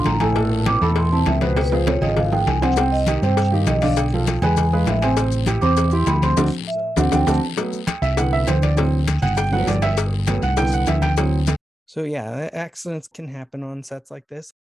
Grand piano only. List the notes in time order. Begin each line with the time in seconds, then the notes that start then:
Already playing: D3 D4 F4
0.21 A2 A3 A4
0.36 A2 A3 A4
0.66 C3 C4 E4
0.82 A2 A3 A4
1.12 C3 C4 E4
1.41 B2 B3 B4
1.72 F3 F4 G#4
2.02 F3 F4 G#4
2.32 F3 F4 G#4
2.62 C3 C4 C5
2.76 C3 C4 C5
3.07 D#3 D#4 G4
3.23 C3 C4 C5
3.52 D#3 D#4 G4
3.83 D3 D4 D5
4.13 F3 F4 A4
4.43 G#3 G#4 B4
4.73 G#3 G#4 B4
5.03 C3 C4 C5
5.17 C3 C4 C5
5.47 E3 E4 G4
5.62 C3 C4 C5
5.92 E3 E4 G4
6.22 C3 C4 C5
6.37 C4 D4 F#4
6.97 C4 D4 F#4
7.12 C4 D4 F#4
7.27 C4 D4 F#4
7.57 F#3 A3 B3
8.02 E5
8.17 D3 E3 B3 F#5
8.33 E5
8.47 C5
8.63 D5
8.76 E3 F#3 C4
9.22 F#5
9.37 G5
9.52 F#3 A3 B3 F#5
9.68 D5
9.83 E5
10.27 F#3 A3 B3
10.43 F#5
10.57 D3 E3 B3 G5
10.73 F#5
10.88 E5
11.02 G5
11.18 E3 F#3 C4